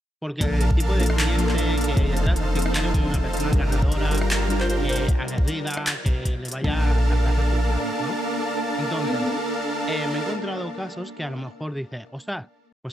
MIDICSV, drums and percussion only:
0, 0, Header, 1, 2, 480
1, 0, Start_track
1, 0, Key_signature, -2, "major"
1, 0, Tempo, 389610
1, 506, Time_signature, 4, 2, 24, 8
1, 15677, End_track
2, 0, Start_track
2, 0, Title_t, "Drums"
2, 505, Note_on_c, 9, 36, 120
2, 506, Note_on_c, 9, 42, 84
2, 629, Note_off_c, 9, 36, 0
2, 630, Note_off_c, 9, 42, 0
2, 747, Note_on_c, 9, 42, 70
2, 870, Note_off_c, 9, 42, 0
2, 871, Note_on_c, 9, 36, 110
2, 988, Note_on_c, 9, 42, 85
2, 994, Note_off_c, 9, 36, 0
2, 1111, Note_off_c, 9, 42, 0
2, 1228, Note_on_c, 9, 42, 52
2, 1268, Note_off_c, 9, 42, 0
2, 1268, Note_on_c, 9, 42, 68
2, 1307, Note_off_c, 9, 42, 0
2, 1307, Note_on_c, 9, 42, 86
2, 1353, Note_on_c, 9, 37, 81
2, 1430, Note_off_c, 9, 42, 0
2, 1466, Note_on_c, 9, 39, 121
2, 1466, Note_on_c, 9, 42, 82
2, 1476, Note_off_c, 9, 37, 0
2, 1590, Note_off_c, 9, 39, 0
2, 1590, Note_off_c, 9, 42, 0
2, 1708, Note_on_c, 9, 42, 71
2, 1831, Note_off_c, 9, 42, 0
2, 1833, Note_on_c, 9, 39, 39
2, 1948, Note_on_c, 9, 42, 85
2, 1957, Note_off_c, 9, 39, 0
2, 2071, Note_off_c, 9, 42, 0
2, 2187, Note_on_c, 9, 42, 52
2, 2230, Note_off_c, 9, 42, 0
2, 2230, Note_on_c, 9, 42, 69
2, 2268, Note_off_c, 9, 42, 0
2, 2268, Note_on_c, 9, 42, 83
2, 2391, Note_off_c, 9, 42, 0
2, 2426, Note_on_c, 9, 36, 125
2, 2428, Note_on_c, 9, 42, 80
2, 2549, Note_off_c, 9, 36, 0
2, 2552, Note_off_c, 9, 42, 0
2, 2668, Note_on_c, 9, 42, 69
2, 2791, Note_off_c, 9, 42, 0
2, 2792, Note_on_c, 9, 36, 115
2, 2908, Note_on_c, 9, 42, 79
2, 2915, Note_off_c, 9, 36, 0
2, 3031, Note_off_c, 9, 42, 0
2, 3148, Note_on_c, 9, 42, 52
2, 3190, Note_off_c, 9, 42, 0
2, 3190, Note_on_c, 9, 42, 68
2, 3228, Note_off_c, 9, 42, 0
2, 3228, Note_on_c, 9, 42, 83
2, 3274, Note_on_c, 9, 37, 78
2, 3351, Note_off_c, 9, 42, 0
2, 3388, Note_on_c, 9, 39, 121
2, 3388, Note_on_c, 9, 42, 82
2, 3397, Note_off_c, 9, 37, 0
2, 3511, Note_off_c, 9, 39, 0
2, 3511, Note_off_c, 9, 42, 0
2, 3626, Note_on_c, 9, 36, 112
2, 3628, Note_on_c, 9, 42, 68
2, 3749, Note_off_c, 9, 36, 0
2, 3751, Note_off_c, 9, 42, 0
2, 3866, Note_on_c, 9, 36, 65
2, 3867, Note_on_c, 9, 42, 80
2, 3989, Note_off_c, 9, 36, 0
2, 3991, Note_off_c, 9, 42, 0
2, 4108, Note_on_c, 9, 42, 49
2, 4150, Note_off_c, 9, 42, 0
2, 4150, Note_on_c, 9, 42, 67
2, 4188, Note_off_c, 9, 42, 0
2, 4188, Note_on_c, 9, 42, 82
2, 4311, Note_off_c, 9, 42, 0
2, 4346, Note_on_c, 9, 36, 127
2, 4347, Note_on_c, 9, 42, 78
2, 4469, Note_off_c, 9, 36, 0
2, 4470, Note_off_c, 9, 42, 0
2, 4587, Note_on_c, 9, 42, 65
2, 4710, Note_off_c, 9, 42, 0
2, 4711, Note_on_c, 9, 36, 119
2, 4826, Note_on_c, 9, 42, 77
2, 4834, Note_off_c, 9, 36, 0
2, 4950, Note_off_c, 9, 42, 0
2, 5065, Note_on_c, 9, 42, 50
2, 5108, Note_off_c, 9, 42, 0
2, 5108, Note_on_c, 9, 42, 65
2, 5146, Note_off_c, 9, 42, 0
2, 5146, Note_on_c, 9, 42, 80
2, 5192, Note_on_c, 9, 37, 78
2, 5269, Note_off_c, 9, 42, 0
2, 5306, Note_on_c, 9, 39, 127
2, 5306, Note_on_c, 9, 42, 77
2, 5315, Note_off_c, 9, 37, 0
2, 5429, Note_off_c, 9, 39, 0
2, 5429, Note_off_c, 9, 42, 0
2, 5546, Note_on_c, 9, 42, 69
2, 5670, Note_off_c, 9, 42, 0
2, 5671, Note_on_c, 9, 39, 39
2, 5786, Note_on_c, 9, 42, 80
2, 5795, Note_off_c, 9, 39, 0
2, 5909, Note_off_c, 9, 42, 0
2, 6026, Note_on_c, 9, 42, 49
2, 6068, Note_off_c, 9, 42, 0
2, 6068, Note_on_c, 9, 42, 65
2, 6107, Note_off_c, 9, 42, 0
2, 6107, Note_on_c, 9, 42, 80
2, 6230, Note_off_c, 9, 42, 0
2, 6264, Note_on_c, 9, 36, 123
2, 6267, Note_on_c, 9, 42, 77
2, 6387, Note_off_c, 9, 36, 0
2, 6390, Note_off_c, 9, 42, 0
2, 6507, Note_on_c, 9, 42, 65
2, 6630, Note_off_c, 9, 42, 0
2, 6630, Note_on_c, 9, 36, 118
2, 6747, Note_on_c, 9, 42, 76
2, 6753, Note_off_c, 9, 36, 0
2, 6870, Note_off_c, 9, 42, 0
2, 6987, Note_on_c, 9, 42, 49
2, 7029, Note_off_c, 9, 42, 0
2, 7029, Note_on_c, 9, 42, 62
2, 7067, Note_off_c, 9, 42, 0
2, 7067, Note_on_c, 9, 42, 76
2, 7112, Note_on_c, 9, 37, 78
2, 7190, Note_off_c, 9, 42, 0
2, 7228, Note_on_c, 9, 39, 123
2, 7228, Note_on_c, 9, 42, 77
2, 7236, Note_off_c, 9, 37, 0
2, 7351, Note_off_c, 9, 39, 0
2, 7351, Note_off_c, 9, 42, 0
2, 7464, Note_on_c, 9, 36, 116
2, 7467, Note_on_c, 9, 42, 65
2, 7588, Note_off_c, 9, 36, 0
2, 7590, Note_off_c, 9, 42, 0
2, 7705, Note_on_c, 9, 36, 64
2, 7707, Note_on_c, 9, 42, 77
2, 7828, Note_off_c, 9, 36, 0
2, 7830, Note_off_c, 9, 42, 0
2, 7947, Note_on_c, 9, 42, 47
2, 7988, Note_off_c, 9, 42, 0
2, 7988, Note_on_c, 9, 42, 62
2, 8027, Note_off_c, 9, 42, 0
2, 8027, Note_on_c, 9, 42, 78
2, 8150, Note_off_c, 9, 42, 0
2, 8185, Note_on_c, 9, 36, 118
2, 8308, Note_off_c, 9, 36, 0
2, 15677, End_track
0, 0, End_of_file